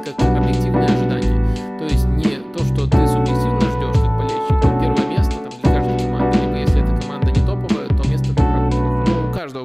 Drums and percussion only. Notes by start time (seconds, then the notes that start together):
0.06 closed hi-hat
0.19 closed hi-hat
0.41 snare
0.53 closed hi-hat
0.88 snare, closed hi-hat
1.22 closed hi-hat
1.56 closed hi-hat
1.89 closed hi-hat
2.24 snare, closed hi-hat
2.58 closed hi-hat
2.78 closed hi-hat
2.92 kick, closed hi-hat
3.26 closed hi-hat
3.61 snare, closed hi-hat
3.95 kick, closed hi-hat
4.29 closed hi-hat
4.50 kick
4.62 kick, closed hi-hat
4.96 snare, closed hi-hat
5.17 kick
5.31 closed hi-hat
5.51 closed hi-hat
5.65 kick, closed hi-hat
5.87 snare
5.99 closed hi-hat
6.33 snare, closed hi-hat
6.67 kick, closed hi-hat
7.01 closed hi-hat
7.22 kick
7.35 kick, closed hi-hat
7.69 snare, closed hi-hat
7.90 kick
8.03 closed hi-hat
8.24 closed hi-hat
8.38 kick, closed hi-hat
8.71 closed hi-hat
9.06 snare, closed hi-hat